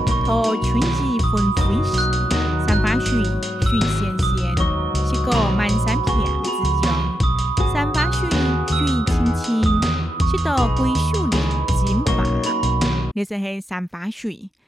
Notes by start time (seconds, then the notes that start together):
0.06 B1 B2 F#3 A#3 D#4, kick, closed hi-hat
0.11 C#6
0.25 closed hi-hat
0.44 F#3 A#3 D#4, closed hi-hat
0.48 B5
0.62 B1, closed hi-hat
0.82 snare, closed hi-hat
1.19 A#1, kick, closed hi-hat
1.24 D#6
1.37 closed hi-hat
1.56 F#1 B2 F#3 A#3 D#4, kick, closed hi-hat
1.61 D#6
1.93 B1, closed hi-hat
1.98 F#6
2.13 closed hi-hat
2.31 D#2 B2 F#3 A#3 D#4, snare, closed hi-hat
2.68 G#1 F#3 B3 D#4, kick, closed hi-hat
2.72 G#2 F#6
2.87 closed hi-hat
3.06 G#1, closed hi-hat
3.25 closed hi-hat
3.43 closed hi-hat
3.61 G#1, kick, closed hi-hat
3.66 E6
3.81 snare, closed hi-hat
4.19 B1 D#6, kick, closed hi-hat
4.37 closed hi-hat
4.56 D#2 G#2 F#3 B3 D#4 C#6, kick, closed hi-hat
4.94 C#2, closed hi-hat
5.14 closed hi-hat
5.31 B1 G#2 F#3 B3 D#4 B5, snare, closed hi-hat
5.69 A#1, closed hi-hat
5.88 closed hi-hat
6.06 C#2 C#3 B3 F#4 G#4 C#6, kick, closed hi-hat
6.26 closed hi-hat
6.43 B3 F#4 G#4, closed hi-hat
6.48 B5
6.63 C#2, closed hi-hat
6.83 C#6, snare, closed hi-hat
7.20 B1 D#6, kick, closed hi-hat
7.39 closed hi-hat
7.57 G#1 C#3 B3 F#4 G#4 D#6, kick, closed hi-hat
7.94 B1 F#6, closed hi-hat
8.13 closed hi-hat
8.31 D#2 C#3 B3 F#4, snare, closed hi-hat
8.35 G#4
8.68 D#2, closed hi-hat
8.72 E6
8.87 closed hi-hat
9.06 E2 E3 B3 D#4, kick, closed hi-hat
9.11 G#4
9.26 closed hi-hat
9.44 closed hi-hat
9.63 E2 D#6, kick, closed hi-hat
9.82 snare, closed hi-hat
10.20 E2 C#6, kick, closed hi-hat
10.38 closed hi-hat
10.57 B1 B3 D#4 G#4 B5, kick, closed hi-hat
10.77 closed hi-hat
10.95 D#2, closed hi-hat
11.14 closed hi-hat
11.31 C#2 E3 B3 D#4 G#4 B5, snare, closed hi-hat
11.51 closed hi-hat
11.68 B1, kick, closed hi-hat
11.87 closed hi-hat
12.06 B1 B2 F#3 A#3 C#4 D#4 F#4 C#6, kick, closed hi-hat
12.25 closed hi-hat
12.44 F#3 A#3 D#4 B5, closed hi-hat
12.63 B1, closed hi-hat
12.81 snare, closed hi-hat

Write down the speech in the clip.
托春雨分飞时，三花水水鲜鲜，是个满山片之养。山花水水清清，吸到归树林精华。那是黑山花水，